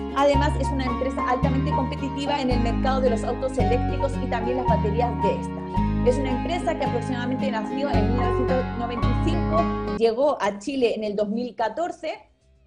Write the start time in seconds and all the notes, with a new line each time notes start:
Already playing: C#2 G#5
0.09 C#4 F4 G#4
0.33 C#2 C#3 A#3 C#4 F4 A#4 A#5
0.64 A#5
0.87 A#3 C#4 F4 A#4 C#6
1.18 C#4 F4 A#4 C6
1.42 D#2 D#3 G3 C#4 D#4 A#4
1.71 C#4 D#4 A#4 A#5
1.97 G3 C#4 D#4 A#4
2.26 C#4 D#4 A#4 G5
2.50 G#1 G#2 D#3 G#3 C4 D#4 G#4 G#5
3.05 G#3 C4 D#4 G#4
3.59 F#1 F#3 C#4 F#4 A#4 F#5
3.89 C#4 F#4 A#4
4.00 A#5
4.12 F#3 C#4 F#4 A#4
4.41 F#4 A#4 G#5
4.46 C#4
4.65 D#2 D#3 F#3 C#4 D#4 A#5
4.69 A#4
5.19 F#3 C#4 D#4 A#5
5.24 A#4
5.74 G#1 G#2 D#3 G#3 C4 D#4 G#4 A#5
6.06 G#3 C4 D#4 G#4
6.27 G#3 C4 G#5
6.31 D#4 G#4
6.60 G#3 C4 D#4 G#4
6.80 G#5
6.85 G#2 D#3 G#3 C4 D#4 G#4
7.39 G#3 C4 D#4 G#4
7.65 G#5
7.70 G#3 C4 D#4 G#4
7.88 G#5
7.93 F#1 F#3 C#4 F#4 G#4
8.18 C6
8.23 C#4 F#4 G#4
8.48 F#3 C#4 F#4 G#4
8.97 C#6
9.02 G#1 G#2 C#3 G#3 C#4 D#4 G#4
9.33 C#4
9.53 G#3 C#6
9.57 C#4 D#4 G#4
9.86 G#3 C#4 D#4 G#4